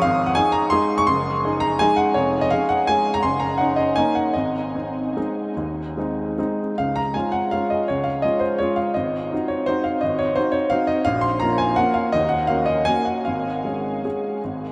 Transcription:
0.02 0.36 G#1 medium
0.02 0.27 F5 loud
0.26 0.36 F#5 medium
0.35 0.69 D#4 soft
0.35 0.69 G#4 medium
0.35 0.54 G#5 loud
0.52 0.71 A#5 medium
0.70 1.04 G#3 medium
0.70 1.04 D#4 medium
0.70 1.04 G#4 medium
0.70 0.98 C6 loud
0.98 1.07 C#6 loud
1.07 1.43 F#1 medium
1.07 1.62 C6 loud
1.45 1.77 D#4 medium
1.45 1.78 G#4 medium
1.60 1.80 A#5 loud
1.79 2.13 G#3 medium
1.79 2.13 D#4 medium
1.79 2.13 G#4 medium
1.79 1.98 G#5 loud
1.96 2.15 F#5 medium
2.14 2.50 F1 medium
2.14 2.42 C#5 medium
2.41 2.51 D#5 medium
2.50 2.85 C#4 soft
2.50 2.85 G#4 medium
2.50 2.69 F5 medium
2.69 2.88 F#5 medium
2.87 3.20 G#3 medium
2.87 3.20 C#4 soft
2.87 3.21 G#4 medium
2.87 3.14 G#5 loud
3.14 3.23 A#5 medium
3.23 3.59 F#1 medium
3.23 3.40 C6 medium
3.40 3.58 A#5 medium
3.58 3.93 C#4 soft
3.58 3.93 D#4 soft
3.58 3.77 F#5 medium
3.76 3.96 D#5 medium
3.96 4.32 A#3 soft
3.96 4.32 C#4 soft
3.96 4.32 D#4 soft
3.96 4.15 G#5 medium
4.15 4.35 F#5 medium
4.33 4.74 G#1 medium
4.33 6.58 D#5 medium
4.75 5.13 C4 soft
4.75 5.13 D#4 soft
5.17 5.53 G#3 soft
5.17 5.53 C4 soft
5.17 5.53 D#4 soft
5.57 5.96 D#2 soft
5.97 6.34 G#3 soft
5.97 6.35 C4 soft
5.97 6.35 D#4 soft
6.38 6.74 G#3 soft
6.38 6.74 C4 soft
6.38 6.75 D#4 medium
6.78 7.14 C#2 soft
6.78 6.96 F5 medium
6.96 7.14 A#5 medium
7.14 7.49 G#3 soft
7.14 7.50 C#4 soft
7.14 7.50 F4 soft
7.14 7.33 G#5 medium
7.32 7.52 F#5 medium
7.51 7.85 G#3 soft
7.51 7.86 C#4 soft
7.51 7.86 F4 soft
7.51 7.70 F5 medium
7.70 7.88 D#5 medium
7.88 8.23 C#2 soft
7.88 8.06 C#5 medium
8.04 8.23 F5 medium
8.22 8.57 G#3 soft
8.22 8.57 C#4 soft
8.22 8.57 F4 soft
8.22 8.41 D#5 medium
8.40 8.59 C5 medium
8.59 8.92 G#3 soft
8.59 8.93 C#4 soft
8.59 8.93 F4 soft
8.59 8.77 C#5 medium
8.76 8.95 F5 medium
8.94 9.31 G#1 medium
8.94 9.49 D#5 medium
9.32 9.65 C4 soft
9.32 9.65 D#4 soft
9.32 9.65 F#4 soft
9.48 9.67 C#5 medium
9.66 10.00 C4 soft
9.66 10.00 D#4 soft
9.66 10.00 F#4 soft
9.66 9.85 C5 medium
9.84 10.02 F5 medium
10.01 10.36 G#1 medium
10.01 10.19 D#5 medium
10.19 10.36 C#5 medium
10.36 10.68 C4 soft
10.36 10.68 D#4 soft
10.36 10.68 F#4 soft
10.36 10.53 C5 medium
10.52 10.70 C#5 medium
10.70 11.03 C4 soft
10.70 11.03 D#4 soft
10.70 11.03 F#4 soft
10.70 10.88 F5 medium
10.87 11.05 D#5 medium
11.05 11.40 A#1 medium
11.05 11.23 F5 loud
11.21 11.40 C6 medium
11.40 11.74 A#3 soft
11.40 11.74 C#4 soft
11.40 11.75 F4 medium
11.40 11.58 A#5 medium
11.58 11.77 G#5 medium
11.76 12.10 A#3 medium
11.76 12.10 C#4 soft
11.76 12.10 F4 medium
11.76 11.95 F#5 loud
11.94 12.12 F5 medium
12.12 12.48 D#2 medium
12.12 12.30 D#5 loud
12.29 12.48 F#5 medium
12.47 12.83 A#3 soft
12.47 12.84 C#4 soft
12.47 12.84 F#4 soft
12.47 12.67 F5 medium
12.66 12.86 D#5 medium
12.85 13.22 A#3 soft
12.85 13.22 C#4 soft
12.85 13.22 F#4 soft
12.85 13.06 G#5 loud
13.05 13.25 F#5 medium
13.25 13.64 G#1 soft
13.25 14.72 F5 medium
13.65 14.01 G#3 soft
13.65 14.01 C#4 soft
13.65 14.01 G#4 soft
14.05 14.40 G#3 soft
14.05 14.40 C#4 soft
14.05 14.40 G#4 soft
14.44 14.72 G#1 soft

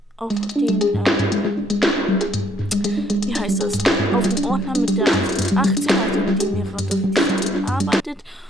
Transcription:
0.30 0.38 G#3 loud
0.30 closed hi-hat soft
0.37 closed hi-hat soft
0.43 closed hi-hat soft
0.49 closed hi-hat soft
0.56 0.68 D4 medium
0.68 0.76 G3 loud
0.68 closed hi-hat medium
0.81 0.89 G#4 loud
0.81 closed hi-hat medium
0.94 1.02 G#2 medium
1.06 snare loud
1.06 closed hi-hat soft
1.19 1.27 G#2 medium
1.19 closed hi-hat medium
1.32 1.43 G#3 loud
1.32 closed hi-hat medium
1.45 1.53 G#3 loud
1.57 1.62 D4 medium
1.70 1.78 G#3 loud
1.70 closed hi-hat medium
1.83 snare loud
1.83 closed hi-hat medium
1.95 2.07 D4 medium
2.08 2.16 G3 loud
2.21 2.29 G#4 loud
2.21 closed hi-hat medium
2.34 2.42 G#2 medium
2.34 closed hi-hat medium
2.59 2.67 G#2 medium
2.72 2.83 G#3 medium
2.72 closed hi-hat medium
2.84 2.92 G#3 loud
2.84 closed hi-hat medium
2.97 3.02 D4 medium
3.10 3.18 G#3 loud
3.10 closed hi-hat soft
3.23 closed hi-hat medium
3.35 3.47 D4 medium
3.35 closed hi-hat medium
3.48 3.56 G3 loud
3.61 3.69 G#4 loud
3.61 closed hi-hat soft
3.73 3.81 G#2 medium
3.73 closed hi-hat soft
3.80 closed hi-hat medium
3.86 snare loud
3.99 4.07 G#2 medium
4.11 4.23 G3 loud
4.24 4.32 G3 loud
4.24 closed hi-hat soft
4.31 closed hi-hat soft
4.37 4.42 D4 medium
4.37 closed hi-hat medium
4.43 closed hi-hat soft
4.50 4.58 G3 loud
4.75 4.87 D4 medium
4.75 closed hi-hat medium
4.88 4.96 G3 loud
4.88 closed hi-hat medium
5.01 5.08 G4 medium
5.07 snare loud
5.13 5.21 G2 medium
5.13 closed hi-hat soft
5.26 closed hi-hat soft
5.29 closed hi-hat soft
5.32 closed hi-hat soft
5.35 5.47 G2 medium
5.35 closed hi-hat soft
5.39 closed hi-hat medium
5.42 closed hi-hat soft
5.45 closed hi-hat soft
5.48 5.63 G3 loud
5.48 closed hi-hat soft
5.64 5.72 G3 loud
5.64 closed hi-hat soft
5.77 5.82 D4 medium
5.77 closed hi-hat soft
5.89 5.97 G3 loud
5.89 snare loud
5.89 closed hi-hat medium
6.15 6.27 D4 medium
6.28 6.36 G3 loud
6.40 6.48 G4 loud
6.40 closed hi-hat medium
6.53 6.61 G2 medium
6.78 6.86 G2 medium
6.78 closed hi-hat soft
6.91 7.03 G3 loud
6.91 closed hi-hat medium
7.04 7.12 G3 loud
7.17 7.21 D4 medium
7.17 snare loud
7.17 closed hi-hat soft
7.29 7.37 G3 loud
7.29 closed hi-hat soft
7.38 closed hi-hat soft
7.42 closed hi-hat medium
7.46 closed hi-hat soft
7.55 7.67 D4 medium
7.67 7.79 G2 medium
7.67 closed hi-hat soft
7.80 7.88 G3 medium
7.80 closed hi-hat soft
7.93 7.98 G3 medium
7.93 snare loud
7.93 closed hi-hat medium

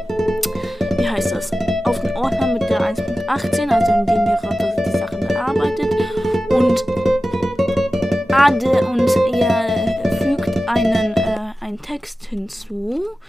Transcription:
0.09 0.18 A4 medium
0.19 0.27 A4 medium
0.28 0.37 A4 medium
0.45 0.54 C5 medium
0.55 0.62 C5 medium
0.63 0.73 C5 medium
0.81 0.90 D5 medium
0.91 0.97 D5 medium
0.98 1.08 D5 medium
1.18 1.24 D5 medium
1.25 1.33 D5 medium
1.35 1.44 D5 medium
1.52 1.59 E5 medium
1.60 1.67 E5 medium
1.68 1.78 E5 medium
1.86 1.95 D5 medium
1.96 2.04 D5 medium
2.05 2.15 D5 medium
2.23 2.31 E5 medium
2.32 2.40 E5 medium
2.41 2.51 E5 medium
2.61 2.69 C#5 medium
2.71 2.79 C#5 medium
2.80 2.89 C#5 medium
2.98 3.07 D5 medium
3.08 3.15 D5 medium
3.17 3.26 D5 medium
3.36 3.43 D5 medium
3.44 3.52 D5 medium
3.53 3.62 D5 medium
3.71 3.79 F5 medium
3.81 3.87 F5 medium
3.88 3.98 F5 medium
4.08 4.14 F5 medium
4.15 4.25 F5 medium
4.26 4.35 F5 medium
4.43 4.50 E5 medium
4.51 4.59 E5 medium
4.60 4.69 E5 medium
4.78 4.85 D5 medium
4.86 4.93 D5 medium
4.94 5.04 D5 medium
5.12 5.20 D5 medium
5.22 5.29 D5 medium
5.30 5.39 D5 medium
5.47 5.54 A4 medium
5.56 5.63 A4 medium
5.64 5.74 A4 medium
5.83 5.90 A4 medium
5.91 5.98 A4 medium
6.00 6.09 A4 medium
6.17 6.23 A4 medium
6.24 6.33 A4 medium
6.34 6.44 A4 medium
6.51 6.59 C5 medium
6.60 6.68 C5 medium
6.69 6.79 C5 medium
6.88 6.95 C5 medium
6.97 7.04 C5 medium
7.06 7.15 C5 medium
7.24 7.32 B4 medium
7.33 7.41 B4 medium
7.42 7.51 B4 medium
7.59 7.67 C#5 medium
7.68 7.75 C#5 medium
7.77 7.85 C#5 medium
7.93 8.01 D5 medium
8.02 8.10 D5 medium
8.12 8.20 D5 loud
8.30 8.37 D5 medium
8.39 8.47 D5 medium
8.48 8.56 D5 loud
8.65 8.72 C5 medium
8.73 8.80 C5 medium
8.82 8.90 C5 medium
8.99 9.06 C5 medium
9.07 9.15 C5 medium
9.16 9.24 C5 medium
9.33 9.40 E5 medium
9.41 9.48 E5 medium
9.50 9.59 E5 loud
9.69 9.75 E5 medium
9.76 9.85 E5 medium
9.87 9.95 E5 medium
10.05 10.11 D5 medium
10.12 10.20 D5 medium
10.21 10.29 D5 loud
10.38 10.46 D5 medium
10.47 10.55 D5 medium
10.56 10.65 D5 loud
10.76 10.84 E5 medium
10.85 10.93 E5 medium
10.95 11.05 E5 loud
11.17 11.25 E5 loud
11.27 11.35 E5 medium

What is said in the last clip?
wie heißt das, auf den Ordner mit der 1.18, also in dem ihr die Sachen bearbeitet und Ade und ihr fügt einen, äh, einen Text hinzu,